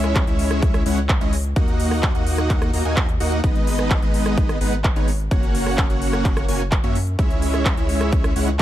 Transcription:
Already playing: C#2 G#3 C#4 E4 C#5 E5
0.04 cross-stick, closed hi-hat
0.15 kick, clap, closed hi-hat
0.27 C#2 G#3 C#4 E4 C#5 E5, closed hi-hat
0.39 open hi-hat
0.51 cross-stick, closed hi-hat
0.62 kick, closed hi-hat
0.74 cross-stick, closed hi-hat
0.86 C#2 G#3 C#4 E4 C#5 F#5, open hi-hat
1.09 kick, clap, closed hi-hat
1.21 C#2 G#3 C#4 E4 C#5 D#5, closed hi-hat
1.33 open hi-hat
1.45 closed hi-hat
1.56 D#2 A#3 D#4 F#4 D#5 F#5, kick, closed hi-hat
1.68 closed hi-hat
1.80 open hi-hat
1.91 cross-stick, open hi-hat
2.03 kick, clap, closed hi-hat
2.15 D#2 A#3 D#4 F#4 D#5 F#5, closed hi-hat
2.27 open hi-hat
2.38 cross-stick, closed hi-hat
2.50 kick, clap, closed hi-hat
2.62 cross-stick, closed hi-hat
2.73 D#2 A#3 D#4 F#4 D#5 A#5, open hi-hat
2.85 D#2 A#3 D#4 F#4 D#5 G#5
2.97 kick, clap, closed hi-hat
3.09 closed hi-hat
3.20 D#2 A#3 D#4 F#4 D#5 F#5, open hi-hat
3.32 closed hi-hat
3.44 G#1 G#3 B3 D#4 B4 D#5, kick, closed hi-hat
3.56 closed hi-hat
3.67 open hi-hat
3.79 cross-stick
3.90 kick, clap, closed hi-hat
4.02 G#1 G#3 B3 D#4 B4 D#5, closed hi-hat
4.14 open hi-hat
4.26 cross-stick, closed hi-hat
4.38 kick, closed hi-hat
4.49 cross-stick, closed hi-hat
4.61 G#1 G#3 B3 D#4 B4 F#5, open hi-hat
4.73 closed hi-hat
4.84 kick, clap, closed hi-hat
4.96 G#1 G#3 B3 D#4 B4 C#5, closed hi-hat
5.08 open hi-hat
5.20 closed hi-hat
5.31 F#1 A#3 C#4 F#4 C#5 F#5, kick, closed hi-hat
5.43 closed hi-hat
5.55 open hi-hat
5.66 cross-stick, open hi-hat
5.78 kick, clap, closed hi-hat
5.90 F#1 A#3 C#4 F#4 C#5 F#5, closed hi-hat
6.02 open hi-hat
6.13 cross-stick, closed hi-hat
6.25 kick, clap, closed hi-hat
6.37 cross-stick, closed hi-hat
6.48 F#1 A#3 C#4 F#4 C#5 G#5, open hi-hat
6.72 kick, clap, closed hi-hat
6.84 F#2 A#3 C#4 F#4 C#5 E5, closed hi-hat
6.95 open hi-hat
7.07 closed hi-hat
7.19 C#2 G#3 C#4 E4 C#5 E5, kick, closed hi-hat
7.31 closed hi-hat
7.42 open hi-hat
7.54 cross-stick, closed hi-hat
7.65 kick, clap, closed hi-hat
7.77 C#2 G#3 C#4 E4 C#5 E5, closed hi-hat
7.89 open hi-hat
8.01 cross-stick, closed hi-hat
8.12 kick, closed hi-hat
8.24 cross-stick, closed hi-hat
8.36 C#2 G#3 C#4 E4 C#5 F#5, open hi-hat

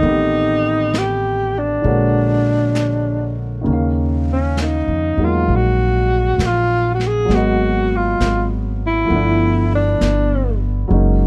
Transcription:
Already playing: D#3 D#4
0.01 A1 A3 B3, brush sweep
0.06 C4 G4
0.94 snare, hi-hat pedal
0.98 G4
1.59 D4
1.82 A#1 D3 G#3 A#3 C#5, brush sweep
1.87 F#4
2.75 snare, hi-hat pedal
3.61 C#3 D#3
3.66 D#2 A#3 C#4, brush sweep
3.73 F5
4.33 C#4
4.57 snare, hi-hat pedal
4.62 D#4
4.88 F2
5.18 E2 F#3 G#3 A#3 D#4
5.24 F4
5.48 A#1, brush sweep
5.56 F#4
6.38 A#1, snare, hi-hat pedal
6.46 F4
6.95 F#4
7.00 snare
7.07 G#4
7.25 G#1 F#3 G#3
7.30 A#3 B3, brush sweep, snare
7.35 F#4 D#5
7.96 F4
8.20 G#1, snare, hi-hat pedal
8.87 E4
9.05 F3 A3
9.10 G1 B3 D4, brush sweep
9.16 E4
9.75 D4
10.01 G1, snare, hi-hat pedal
10.88 F#1 F#3 G#3 A#3 C#4, brush sweep
10.93 D#4

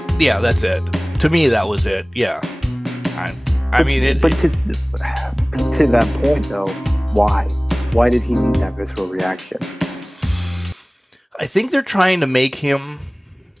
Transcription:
Already playing: F3 C4 G4 G#4
0.09 F2, kick, closed hi-hat, tambourine
0.32 triangle
0.51 kick, closed hi-hat, tambourine
0.73 tambourine
0.93 snare, closed hi-hat, tambourine
1.15 kick
1.35 closed hi-hat, tambourine
1.57 tambourine
1.78 kick, closed hi-hat, tambourine
2.20 closed hi-hat, tambourine
2.42 snare, tambourine, triangle
2.63 B2, closed hi-hat, tambourine
2.85 snare
3.04 snare, closed hi-hat, tambourine
3.27 C2, closed hi-hat, tambourine
3.47 C2, kick, closed hi-hat, tambourine
3.89 closed hi-hat, tambourine
4.11 closed hi-hat, tambourine
4.31 snare, closed hi-hat, tambourine
4.54 kick
4.74 closed hi-hat, tambourine
4.97 tambourine
5.16 closed hi-hat, tambourine
5.38 kick
5.55 C3 C4
5.59 C2 D#4, closed hi-hat, tambourine
5.64 G4
5.80 tambourine, triangle
6.01 snare, closed hi-hat, tambourine
6.24 snare
6.43 closed hi-hat, tambourine
6.65 snare, tambourine
6.86 C2, kick, closed hi-hat, tambourine
7.08 triangle
7.28 kick, closed hi-hat, tambourine
7.49 tambourine
7.69 snare, closed hi-hat, tambourine
7.92 kick
8.11 closed hi-hat, tambourine
8.32 C3 C4 D#4, tambourine
8.37 G4
8.55 kick, closed hi-hat, tambourine
8.95 closed hi-hat, tambourine
9.19 snare, tambourine, triangle
9.39 closed hi-hat, tambourine
9.61 snare
9.81 snare, closed hi-hat, tambourine
10.02 closed hi-hat, tambourine
10.22 F2, kick, closed hi-hat, tambourine
10.65 closed hi-hat, tambourine

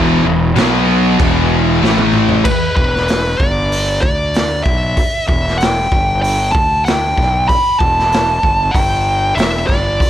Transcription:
Already playing: E1 E2 B2 E3
0.26 E1 E2 B2
0.56 B1 B2 F#3 B3, snare, crash
1.20 E1 E2 B2 E3, kick, crash
1.82 A1 A2 E3 A3, snare
1.98 high tom
2.13 mid tom
2.29 floor tom
2.44 B4, kick, crash
2.76 E1 B4, kick
2.96 snare
3.08 snare, open hi-hat
3.37 G1 D5, kick
3.72 open hi-hat
4.02 D2 D5, kick
4.34 snare, open hi-hat
4.64 B1 E5, kick
4.97 kick, open hi-hat
5.28 E1 E5, kick
5.47 snare
5.58 G5, open hi-hat
5.63 snare
5.92 G1, kick
6.22 G5, open hi-hat
6.52 D2 A5, kick
6.85 G5, snare, open hi-hat
7.18 B1, kick, snare
7.49 B5, kick, open hi-hat
7.79 E1 A5, kick
7.99 snare
8.12 snare, open hi-hat
8.43 G1, kick
8.71 G1 G5, kick, open hi-hat
9.35 E1 E5, open hi-hat
9.40 snare
9.67 G1 D5, kick
9.72 snare
10.00 kick, open hi-hat

